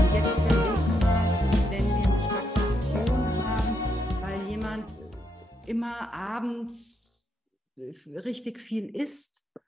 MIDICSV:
0, 0, Header, 1, 6, 480
1, 0, Start_track
1, 0, Key_signature, -6, "minor"
1, 0, Tempo, 513259
1, 949, Time_signature, 4, 2, 24, 8
1, 8504, End_track
2, 0, Start_track
2, 0, Title_t, "String section"
2, 0, Program_c, 0, 48
2, 0, Note_on_c, 0, 63, 115
2, 0, Note_on_c, 0, 75, 120
2, 671, Note_off_c, 0, 75, 0
2, 673, Note_off_c, 0, 63, 0
2, 941, Note_on_c, 0, 77, 94
2, 945, Note_on_c, 0, 65, 90
2, 1416, Note_off_c, 0, 77, 0
2, 1418, Note_off_c, 0, 65, 0
2, 1678, Note_on_c, 0, 80, 98
2, 1680, Note_on_c, 0, 68, 89
2, 2491, Note_off_c, 0, 68, 0
2, 2491, Note_off_c, 0, 80, 0
2, 2551, Note_on_c, 0, 71, 64
2, 2554, Note_on_c, 0, 59, 62
2, 2631, Note_off_c, 0, 71, 0
2, 2632, Note_off_c, 0, 59, 0
2, 2638, Note_on_c, 0, 73, 83
2, 2642, Note_on_c, 0, 61, 76
2, 2713, Note_on_c, 0, 63, 85
2, 2713, Note_on_c, 0, 75, 89
2, 2715, Note_off_c, 0, 73, 0
2, 2716, Note_off_c, 0, 61, 0
2, 2792, Note_off_c, 0, 63, 0
2, 2792, Note_off_c, 0, 75, 0
2, 2795, Note_on_c, 0, 65, 88
2, 2795, Note_on_c, 0, 77, 104
2, 2872, Note_on_c, 0, 66, 105
2, 2873, Note_off_c, 0, 65, 0
2, 2873, Note_off_c, 0, 77, 0
2, 2877, Note_on_c, 0, 78, 112
2, 4518, Note_off_c, 0, 66, 0
2, 4521, Note_off_c, 0, 78, 0
2, 4790, Note_on_c, 0, 77, 110
2, 4796, Note_on_c, 0, 65, 92
2, 5261, Note_off_c, 0, 77, 0
2, 5264, Note_off_c, 0, 65, 0
2, 5514, Note_on_c, 0, 80, 95
2, 5515, Note_on_c, 0, 68, 92
2, 6452, Note_off_c, 0, 80, 0
2, 6453, Note_off_c, 0, 68, 0
2, 8504, End_track
3, 0, Start_track
3, 0, Title_t, "Horn section"
3, 0, Program_c, 1, 61
3, 226, Note_on_c, 1, 54, 74
3, 227, Note_on_c, 1, 63, 82
3, 227, Note_on_c, 1, 70, 86
3, 303, Note_off_c, 1, 54, 0
3, 304, Note_off_c, 1, 63, 0
3, 304, Note_off_c, 1, 70, 0
3, 469, Note_on_c, 1, 70, 116
3, 471, Note_on_c, 1, 54, 92
3, 471, Note_on_c, 1, 63, 107
3, 775, Note_off_c, 1, 70, 0
3, 776, Note_off_c, 1, 54, 0
3, 776, Note_off_c, 1, 63, 0
3, 2149, Note_on_c, 1, 61, 73
3, 2150, Note_on_c, 1, 53, 78
3, 2150, Note_on_c, 1, 68, 81
3, 2226, Note_off_c, 1, 61, 0
3, 2227, Note_off_c, 1, 53, 0
3, 2227, Note_off_c, 1, 68, 0
3, 2385, Note_on_c, 1, 68, 98
3, 2388, Note_on_c, 1, 61, 102
3, 2389, Note_on_c, 1, 53, 85
3, 2540, Note_off_c, 1, 68, 0
3, 2542, Note_off_c, 1, 61, 0
3, 2543, Note_off_c, 1, 53, 0
3, 4077, Note_on_c, 1, 63, 84
3, 4078, Note_on_c, 1, 54, 73
3, 4079, Note_on_c, 1, 70, 83
3, 4152, Note_off_c, 1, 54, 0
3, 4152, Note_off_c, 1, 63, 0
3, 4153, Note_off_c, 1, 70, 0
3, 4316, Note_on_c, 1, 63, 99
3, 4317, Note_on_c, 1, 54, 90
3, 4318, Note_on_c, 1, 70, 112
3, 4620, Note_off_c, 1, 63, 0
3, 4621, Note_off_c, 1, 54, 0
3, 4621, Note_off_c, 1, 70, 0
3, 5994, Note_on_c, 1, 53, 70
3, 5994, Note_on_c, 1, 61, 82
3, 5994, Note_on_c, 1, 68, 81
3, 6069, Note_off_c, 1, 68, 0
3, 6070, Note_off_c, 1, 53, 0
3, 6070, Note_off_c, 1, 61, 0
3, 6228, Note_on_c, 1, 61, 94
3, 6229, Note_on_c, 1, 68, 107
3, 6231, Note_on_c, 1, 53, 84
3, 6382, Note_off_c, 1, 61, 0
3, 6382, Note_off_c, 1, 68, 0
3, 6383, Note_off_c, 1, 53, 0
3, 8504, End_track
4, 0, Start_track
4, 0, Title_t, "String section"
4, 0, Program_c, 2, 48
4, 0, Note_on_c, 2, 51, 85
4, 0, Note_on_c, 2, 58, 74
4, 0, Note_on_c, 2, 61, 74
4, 0, Note_on_c, 2, 65, 76
4, 0, Note_on_c, 2, 66, 84
4, 931, Note_off_c, 2, 51, 0
4, 931, Note_off_c, 2, 61, 0
4, 931, Note_off_c, 2, 65, 0
4, 931, Note_off_c, 2, 66, 0
4, 932, Note_off_c, 2, 58, 0
4, 948, Note_on_c, 2, 69, 85
4, 950, Note_on_c, 2, 53, 73
4, 951, Note_on_c, 2, 63, 65
4, 953, Note_on_c, 2, 67, 73
4, 954, Note_on_c, 2, 60, 68
4, 1662, Note_off_c, 2, 69, 0
4, 1663, Note_off_c, 2, 53, 0
4, 1664, Note_off_c, 2, 63, 0
4, 1665, Note_off_c, 2, 60, 0
4, 1665, Note_off_c, 2, 67, 0
4, 1666, Note_on_c, 2, 56, 74
4, 1668, Note_on_c, 2, 58, 82
4, 1669, Note_on_c, 2, 61, 87
4, 2857, Note_off_c, 2, 56, 0
4, 2859, Note_off_c, 2, 61, 0
4, 2868, Note_on_c, 2, 63, 78
4, 2871, Note_on_c, 2, 51, 83
4, 2871, Note_on_c, 2, 61, 77
4, 2871, Note_on_c, 2, 66, 100
4, 4759, Note_off_c, 2, 58, 0
4, 4771, Note_off_c, 2, 63, 0
4, 4772, Note_off_c, 2, 51, 0
4, 4772, Note_off_c, 2, 61, 0
4, 4772, Note_off_c, 2, 66, 0
4, 4785, Note_on_c, 2, 53, 75
4, 4787, Note_on_c, 2, 60, 73
4, 4787, Note_on_c, 2, 63, 69
4, 4787, Note_on_c, 2, 69, 90
4, 4789, Note_on_c, 2, 67, 72
4, 5501, Note_off_c, 2, 53, 0
4, 5501, Note_off_c, 2, 63, 0
4, 5501, Note_off_c, 2, 69, 0
4, 5502, Note_off_c, 2, 60, 0
4, 5503, Note_off_c, 2, 67, 0
4, 5504, Note_on_c, 2, 58, 65
4, 5506, Note_on_c, 2, 61, 90
4, 5509, Note_on_c, 2, 56, 72
4, 6694, Note_off_c, 2, 58, 0
4, 6695, Note_off_c, 2, 61, 0
4, 6697, Note_off_c, 2, 56, 0
4, 8504, End_track
5, 0, Start_track
5, 0, Title_t, "Fingered electric bass"
5, 0, Program_c, 3, 33
5, 109, Note_on_c, 3, 39, 77
5, 209, Note_off_c, 3, 39, 0
5, 350, Note_on_c, 3, 39, 83
5, 450, Note_off_c, 3, 39, 0
5, 471, Note_on_c, 3, 51, 98
5, 571, Note_off_c, 3, 51, 0
5, 712, Note_on_c, 3, 39, 86
5, 833, Note_off_c, 3, 39, 0
5, 833, Note_on_c, 3, 40, 77
5, 932, Note_off_c, 3, 40, 0
5, 950, Note_on_c, 3, 41, 99
5, 1252, Note_off_c, 3, 41, 0
5, 1315, Note_on_c, 3, 36, 92
5, 1514, Note_off_c, 3, 36, 0
5, 1674, Note_on_c, 3, 34, 97
5, 1873, Note_off_c, 3, 34, 0
5, 1915, Note_on_c, 3, 32, 96
5, 2114, Note_off_c, 3, 32, 0
5, 2521, Note_on_c, 3, 34, 82
5, 2617, Note_off_c, 3, 34, 0
5, 2642, Note_on_c, 3, 37, 94
5, 2758, Note_off_c, 3, 37, 0
5, 2758, Note_on_c, 3, 38, 80
5, 2856, Note_off_c, 3, 38, 0
5, 2876, Note_on_c, 3, 39, 106
5, 3176, Note_off_c, 3, 39, 0
5, 3236, Note_on_c, 3, 32, 82
5, 3435, Note_off_c, 3, 32, 0
5, 3599, Note_on_c, 3, 34, 84
5, 3797, Note_off_c, 3, 34, 0
5, 3961, Note_on_c, 3, 39, 70
5, 4057, Note_off_c, 3, 39, 0
5, 4203, Note_on_c, 3, 39, 85
5, 4299, Note_off_c, 3, 39, 0
5, 4319, Note_on_c, 3, 51, 87
5, 4416, Note_off_c, 3, 51, 0
5, 4563, Note_on_c, 3, 39, 101
5, 4659, Note_off_c, 3, 39, 0
5, 4682, Note_on_c, 3, 40, 72
5, 4799, Note_off_c, 3, 40, 0
5, 4799, Note_on_c, 3, 41, 101
5, 5097, Note_off_c, 3, 41, 0
5, 5157, Note_on_c, 3, 36, 88
5, 5356, Note_off_c, 3, 36, 0
5, 5516, Note_on_c, 3, 34, 97
5, 5715, Note_off_c, 3, 34, 0
5, 5756, Note_on_c, 3, 32, 101
5, 5955, Note_off_c, 3, 32, 0
5, 6353, Note_on_c, 3, 34, 83
5, 6452, Note_off_c, 3, 34, 0
5, 6474, Note_on_c, 3, 32, 92
5, 6593, Note_off_c, 3, 32, 0
5, 6593, Note_on_c, 3, 33, 78
5, 6692, Note_off_c, 3, 33, 0
5, 8504, End_track
6, 0, Start_track
6, 0, Title_t, "Drums"
6, 224, Note_on_c, 9, 46, 72
6, 231, Note_on_c, 9, 54, 55
6, 237, Note_on_c, 9, 62, 67
6, 318, Note_off_c, 9, 46, 0
6, 324, Note_off_c, 9, 54, 0
6, 330, Note_off_c, 9, 62, 0
6, 464, Note_on_c, 9, 54, 87
6, 467, Note_on_c, 9, 36, 126
6, 469, Note_on_c, 9, 42, 69
6, 474, Note_on_c, 9, 38, 111
6, 474, Note_on_c, 9, 63, 84
6, 558, Note_off_c, 9, 54, 0
6, 561, Note_off_c, 9, 36, 0
6, 562, Note_off_c, 9, 42, 0
6, 567, Note_off_c, 9, 63, 0
6, 568, Note_off_c, 9, 38, 0
6, 594, Note_on_c, 9, 38, 33
6, 688, Note_off_c, 9, 38, 0
6, 706, Note_on_c, 9, 54, 62
6, 712, Note_on_c, 9, 46, 72
6, 800, Note_off_c, 9, 54, 0
6, 806, Note_off_c, 9, 46, 0
6, 816, Note_on_c, 9, 63, 78
6, 909, Note_off_c, 9, 63, 0
6, 936, Note_on_c, 9, 62, 60
6, 948, Note_on_c, 9, 36, 101
6, 952, Note_on_c, 9, 42, 81
6, 953, Note_on_c, 9, 54, 37
6, 1029, Note_off_c, 9, 62, 0
6, 1041, Note_off_c, 9, 36, 0
6, 1045, Note_off_c, 9, 42, 0
6, 1046, Note_off_c, 9, 54, 0
6, 1186, Note_on_c, 9, 46, 65
6, 1191, Note_on_c, 9, 62, 29
6, 1196, Note_on_c, 9, 54, 53
6, 1279, Note_off_c, 9, 46, 0
6, 1284, Note_off_c, 9, 62, 0
6, 1290, Note_off_c, 9, 54, 0
6, 1420, Note_on_c, 9, 42, 62
6, 1426, Note_on_c, 9, 63, 74
6, 1428, Note_on_c, 9, 36, 121
6, 1431, Note_on_c, 9, 54, 114
6, 1437, Note_on_c, 9, 38, 127
6, 1513, Note_off_c, 9, 42, 0
6, 1519, Note_off_c, 9, 63, 0
6, 1521, Note_off_c, 9, 36, 0
6, 1524, Note_off_c, 9, 54, 0
6, 1531, Note_off_c, 9, 38, 0
6, 1679, Note_on_c, 9, 46, 68
6, 1772, Note_off_c, 9, 46, 0
6, 1902, Note_on_c, 9, 42, 68
6, 1906, Note_on_c, 9, 54, 64
6, 1909, Note_on_c, 9, 64, 100
6, 1911, Note_on_c, 9, 36, 111
6, 1996, Note_off_c, 9, 42, 0
6, 2000, Note_off_c, 9, 54, 0
6, 2003, Note_off_c, 9, 64, 0
6, 2005, Note_off_c, 9, 36, 0
6, 2151, Note_on_c, 9, 46, 72
6, 2152, Note_on_c, 9, 54, 55
6, 2161, Note_on_c, 9, 62, 69
6, 2245, Note_off_c, 9, 46, 0
6, 2246, Note_off_c, 9, 54, 0
6, 2254, Note_off_c, 9, 62, 0
6, 2388, Note_on_c, 9, 54, 99
6, 2393, Note_on_c, 9, 36, 126
6, 2396, Note_on_c, 9, 42, 71
6, 2401, Note_on_c, 9, 63, 82
6, 2402, Note_on_c, 9, 38, 112
6, 2481, Note_off_c, 9, 54, 0
6, 2487, Note_off_c, 9, 36, 0
6, 2490, Note_off_c, 9, 42, 0
6, 2495, Note_off_c, 9, 38, 0
6, 2495, Note_off_c, 9, 63, 0
6, 2522, Note_on_c, 9, 38, 36
6, 2615, Note_off_c, 9, 38, 0
6, 2631, Note_on_c, 9, 54, 53
6, 2637, Note_on_c, 9, 46, 73
6, 2724, Note_off_c, 9, 54, 0
6, 2731, Note_off_c, 9, 46, 0
6, 2745, Note_on_c, 9, 63, 80
6, 2838, Note_off_c, 9, 63, 0
6, 2865, Note_on_c, 9, 62, 48
6, 2868, Note_on_c, 9, 42, 81
6, 2872, Note_on_c, 9, 36, 117
6, 2879, Note_on_c, 9, 54, 32
6, 2959, Note_off_c, 9, 62, 0
6, 2961, Note_off_c, 9, 42, 0
6, 2966, Note_off_c, 9, 36, 0
6, 2972, Note_off_c, 9, 54, 0
6, 3107, Note_on_c, 9, 46, 57
6, 3120, Note_on_c, 9, 54, 57
6, 3122, Note_on_c, 9, 62, 30
6, 3200, Note_off_c, 9, 46, 0
6, 3213, Note_off_c, 9, 54, 0
6, 3216, Note_off_c, 9, 62, 0
6, 3344, Note_on_c, 9, 42, 62
6, 3352, Note_on_c, 9, 54, 102
6, 3355, Note_on_c, 9, 36, 116
6, 3355, Note_on_c, 9, 63, 68
6, 3362, Note_on_c, 9, 38, 127
6, 3438, Note_off_c, 9, 42, 0
6, 3445, Note_off_c, 9, 54, 0
6, 3448, Note_off_c, 9, 36, 0
6, 3448, Note_off_c, 9, 63, 0
6, 3456, Note_off_c, 9, 38, 0
6, 3605, Note_on_c, 9, 54, 38
6, 3607, Note_on_c, 9, 46, 71
6, 3699, Note_off_c, 9, 54, 0
6, 3701, Note_off_c, 9, 46, 0
6, 3834, Note_on_c, 9, 54, 62
6, 3834, Note_on_c, 9, 64, 92
6, 3835, Note_on_c, 9, 42, 61
6, 3838, Note_on_c, 9, 36, 113
6, 3927, Note_off_c, 9, 54, 0
6, 3927, Note_off_c, 9, 64, 0
6, 3929, Note_off_c, 9, 42, 0
6, 3932, Note_off_c, 9, 36, 0
6, 4078, Note_on_c, 9, 46, 68
6, 4079, Note_on_c, 9, 54, 58
6, 4090, Note_on_c, 9, 62, 65
6, 4171, Note_off_c, 9, 46, 0
6, 4172, Note_off_c, 9, 54, 0
6, 4184, Note_off_c, 9, 62, 0
6, 4311, Note_on_c, 9, 54, 97
6, 4317, Note_on_c, 9, 36, 109
6, 4321, Note_on_c, 9, 42, 78
6, 4321, Note_on_c, 9, 63, 85
6, 4326, Note_on_c, 9, 38, 115
6, 4404, Note_off_c, 9, 54, 0
6, 4410, Note_off_c, 9, 36, 0
6, 4414, Note_off_c, 9, 42, 0
6, 4414, Note_off_c, 9, 63, 0
6, 4420, Note_off_c, 9, 38, 0
6, 4446, Note_on_c, 9, 38, 31
6, 4540, Note_off_c, 9, 38, 0
6, 4556, Note_on_c, 9, 54, 52
6, 4561, Note_on_c, 9, 46, 65
6, 4650, Note_off_c, 9, 54, 0
6, 4654, Note_off_c, 9, 46, 0
6, 4669, Note_on_c, 9, 63, 70
6, 4762, Note_off_c, 9, 63, 0
6, 4792, Note_on_c, 9, 62, 60
6, 4793, Note_on_c, 9, 42, 77
6, 4794, Note_on_c, 9, 36, 107
6, 4886, Note_off_c, 9, 62, 0
6, 4887, Note_off_c, 9, 42, 0
6, 4888, Note_off_c, 9, 36, 0
6, 5028, Note_on_c, 9, 46, 57
6, 5042, Note_on_c, 9, 54, 53
6, 5122, Note_off_c, 9, 46, 0
6, 5135, Note_off_c, 9, 54, 0
6, 5257, Note_on_c, 9, 42, 67
6, 5271, Note_on_c, 9, 36, 112
6, 5275, Note_on_c, 9, 38, 118
6, 5275, Note_on_c, 9, 54, 101
6, 5277, Note_on_c, 9, 63, 73
6, 5351, Note_off_c, 9, 42, 0
6, 5364, Note_off_c, 9, 36, 0
6, 5368, Note_off_c, 9, 38, 0
6, 5369, Note_off_c, 9, 54, 0
6, 5371, Note_off_c, 9, 63, 0
6, 5515, Note_on_c, 9, 46, 69
6, 5523, Note_on_c, 9, 54, 34
6, 5608, Note_off_c, 9, 46, 0
6, 5617, Note_off_c, 9, 54, 0
6, 5741, Note_on_c, 9, 42, 58
6, 5749, Note_on_c, 9, 64, 92
6, 5751, Note_on_c, 9, 36, 105
6, 5756, Note_on_c, 9, 54, 63
6, 5834, Note_off_c, 9, 42, 0
6, 5842, Note_off_c, 9, 64, 0
6, 5844, Note_off_c, 9, 36, 0
6, 5849, Note_off_c, 9, 54, 0
6, 5990, Note_on_c, 9, 46, 67
6, 6005, Note_on_c, 9, 54, 51
6, 6006, Note_on_c, 9, 62, 61
6, 6083, Note_off_c, 9, 46, 0
6, 6098, Note_off_c, 9, 54, 0
6, 6100, Note_off_c, 9, 62, 0
6, 6231, Note_on_c, 9, 54, 93
6, 6232, Note_on_c, 9, 36, 124
6, 6235, Note_on_c, 9, 42, 69
6, 6239, Note_on_c, 9, 63, 85
6, 6241, Note_on_c, 9, 38, 104
6, 6324, Note_off_c, 9, 54, 0
6, 6325, Note_off_c, 9, 36, 0
6, 6329, Note_off_c, 9, 42, 0
6, 6332, Note_off_c, 9, 63, 0
6, 6334, Note_off_c, 9, 38, 0
6, 6362, Note_on_c, 9, 38, 35
6, 6456, Note_off_c, 9, 38, 0
6, 6472, Note_on_c, 9, 54, 56
6, 6474, Note_on_c, 9, 46, 68
6, 6566, Note_off_c, 9, 54, 0
6, 6568, Note_off_c, 9, 46, 0
6, 6583, Note_on_c, 9, 63, 76
6, 6676, Note_off_c, 9, 63, 0
6, 8504, End_track
0, 0, End_of_file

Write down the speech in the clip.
Und jetzt überleg mal, wenn wir eine Stagnation haben, weil jemand äh, immer abends äh, richtig viel isst